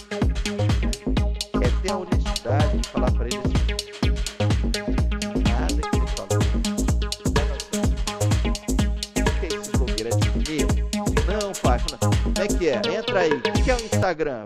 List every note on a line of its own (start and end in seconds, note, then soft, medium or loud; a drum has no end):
0.11 0.15 G#3 medium
0.11 snare soft
0.22 0.37 G#1 medium
0.22 kick loud
0.22 closed hi-hat medium
0.35 0.43 D#1 medium
0.35 snare soft
0.45 0.50 G#3 loud
0.45 snare medium
0.45 closed hi-hat medium
0.58 0.77 G#2 medium
0.58 snare soft
0.69 kick loud
0.69 snare loud
0.69 closed hi-hat medium
0.83 0.91 F#1 medium
0.83 0.86 G#3 medium
0.93 closed hi-hat medium
1.07 1.15 G#1 medium
1.17 1.22 G#3 loud
1.17 kick loud
1.17 closed hi-hat medium
1.40 closed hi-hat medium
1.40 closed hi-hat loud
1.54 1.72 G#1 loud
1.54 1.58 G#3 medium
1.54 closed hi-hat soft
1.64 kick loud
1.64 snare loud
1.64 closed hi-hat medium
1.88 1.93 G#3 loud
1.88 closed hi-hat medium
2.11 2.27 G#1 medium
2.11 kick loud
2.11 closed hi-hat medium
2.25 2.34 D#1 medium
2.25 2.29 G#3 medium
2.25 snare medium
2.35 closed hi-hat medium
2.35 closed hi-hat loud
2.49 2.67 G#2 medium
2.60 2.65 G#3 loud
2.60 kick loud
2.60 snare loud
2.60 closed hi-hat medium
2.73 2.81 F#1 loud
2.83 snare soft
2.83 closed hi-hat medium
2.83 closed hi-hat loud
2.97 3.05 G#1 medium
2.97 3.01 G#3 medium
3.07 kick loud
3.07 closed hi-hat medium
3.31 3.36 G#3 loud
3.31 closed hi-hat loud
3.31 closed hi-hat medium
3.44 3.63 G#1 loud
3.44 kick medium
3.44 closed hi-hat soft
3.55 kick loud
3.55 snare loud
3.55 closed hi-hat medium
3.69 3.72 G#3 medium
3.79 closed hi-hat loud
3.79 closed hi-hat medium
3.93 snare soft
4.03 4.18 G#1 medium
4.03 4.08 G#3 loud
4.03 kick loud
4.03 closed hi-hat medium
4.16 4.24 D#1 medium
4.16 snare soft
4.26 snare medium
4.26 closed hi-hat loud
4.26 closed hi-hat medium
4.40 4.58 G#2 medium
4.40 4.44 G#3 medium
4.40 snare soft
4.50 kick loud
4.50 snare loud
4.50 closed hi-hat medium
4.64 4.72 F#1 loud
4.74 4.79 G#3 loud
4.74 closed hi-hat medium
4.88 4.96 G#1 medium
4.98 kick loud
4.98 closed hi-hat medium
5.11 5.15 G#3 medium
5.22 5.29 G#3 medium
5.22 closed hi-hat loud
5.22 closed hi-hat medium
5.35 5.53 G#1 loud
5.35 closed hi-hat soft
5.45 5.50 G#3 loud
5.45 kick loud
5.45 snare loud
5.45 closed hi-hat medium
5.59 5.67 G#1 medium
5.69 5.80 A#1 medium
5.69 closed hi-hat loud
5.69 closed hi-hat medium
5.83 5.87 G#4 loud
5.93 6.08 G#1 loud
5.93 5.98 G#3 loud
5.93 kick loud
5.93 closed hi-hat medium
5.93 shaker soft
6.07 6.15 D#1 medium
6.07 snare medium
6.17 closed hi-hat medium
6.30 6.49 G#2 medium
6.30 6.36 G#3 medium
6.30 shaker soft
6.40 kick loud
6.40 snare loud
6.40 closed hi-hat medium
6.40 shaker soft
6.54 6.62 F#1 loud
6.64 6.69 G#3 loud
6.64 snare medium
6.64 closed hi-hat medium
6.78 6.86 G#1 medium
6.78 shaker soft
6.88 kick loud
6.88 closed hi-hat medium
6.88 shaker soft
7.02 7.07 G#3 medium
7.12 closed hi-hat medium
7.12 closed hi-hat loud
7.26 7.44 G#1 loud
7.26 kick medium
7.26 closed hi-hat soft
7.26 shaker medium
7.36 7.41 G#3 loud
7.36 kick loud
7.36 cross-stick loud
7.36 snare loud
7.36 closed hi-hat medium
7.36 shaker soft
7.60 closed hi-hat medium
7.73 7.79 G#3 medium
7.73 snare soft
7.73 shaker medium
7.84 7.99 G#1 medium
7.84 kick loud
7.84 closed hi-hat medium
7.84 shaker soft
7.97 8.05 D#1 medium
7.97 snare soft
8.07 8.12 G#3 loud
8.07 snare medium
8.07 closed hi-hat medium
8.21 8.39 G#2 medium
8.21 snare soft
8.21 shaker soft
8.31 kick loud
8.31 snare loud
8.31 closed hi-hat medium
8.31 shaker soft
8.45 8.53 F#1 loud
8.45 8.50 G#3 medium
8.55 closed hi-hat medium
8.68 8.77 G#1 medium
8.68 shaker medium
8.79 8.84 G#3 loud
8.79 kick loud
8.79 closed hi-hat medium
8.79 shaker soft
9.03 closed hi-hat medium
9.16 9.34 G#1 loud
9.16 9.22 G#3 medium
9.16 closed hi-hat soft
9.16 shaker medium
9.26 kick loud
9.26 cross-stick loud
9.26 snare loud
9.26 closed hi-hat medium
9.26 shaker soft
9.50 9.55 G#3 loud
9.50 closed hi-hat medium
9.64 shaker medium
9.74 9.89 G#1 medium
9.74 kick loud
9.74 closed hi-hat medium
9.74 shaker soft
9.88 9.96 D#1 medium
9.88 9.93 G#3 medium
9.88 snare medium
9.98 closed hi-hat medium
10.11 10.29 G#2 medium
10.11 shaker medium
10.21 10.27 G#3 loud
10.21 kick loud
10.21 snare loud
10.21 closed hi-hat medium
10.21 shaker soft
10.35 10.43 F#1 loud
10.45 snare medium
10.45 closed hi-hat medium
10.59 10.67 G#1 medium
10.59 10.65 G#3 medium
10.59 shaker medium
10.69 kick loud
10.69 closed hi-hat medium
10.69 shaker soft
10.93 10.98 G#3 loud
10.93 closed hi-hat medium
11.07 11.25 G#1 loud
11.07 kick medium
11.07 closed hi-hat soft
11.07 shaker medium
11.17 kick loud
11.17 cross-stick loud
11.17 snare loud
11.17 closed hi-hat medium
11.17 shaker soft
11.30 11.36 G#3 medium
11.40 closed hi-hat medium
11.54 snare soft
11.54 shaker medium
11.64 11.79 G#1 loud
11.64 11.69 G#3 loud
11.64 kick loud
11.64 closed hi-hat medium
11.64 shaker soft
11.78 11.86 D#1 medium
11.78 snare soft
11.88 closed hi-hat medium
12.02 12.20 G#2 medium
12.02 12.07 G#3 medium
12.02 shaker medium
12.12 kick loud
12.12 snare loud
12.12 closed hi-hat medium
12.12 shaker soft
12.26 12.34 F#1 medium
12.35 12.41 G#3 loud
12.35 closed hi-hat medium
12.49 12.58 G#1 medium
12.49 shaker medium
12.73 12.79 G#3 medium
12.84 12.88 A#3 loud
13.07 13.12 B3 medium
13.21 cross-stick medium
13.31 cross-stick medium
13.45 13.48 G#3 loud
13.45 cross-stick medium
13.55 13.70 G#1 medium
13.55 13.60 G#3 loud
13.55 kick loud
13.55 closed hi-hat loud
13.55 crash loud
13.55 shaker soft
13.69 13.77 D#1 medium
13.69 snare medium
13.78 closed hi-hat medium
13.92 14.03 G#2 medium
13.92 13.98 G#3 medium
13.92 shaker medium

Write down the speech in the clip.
Né? É ter a honestidade de falar para ele assim: não entendi nada que você falou, mas nós estamos juntos. O que, que é esse blogueiro? É de comer? Não, pai. Como é que é? Entra aí. O que, que é o Instagram?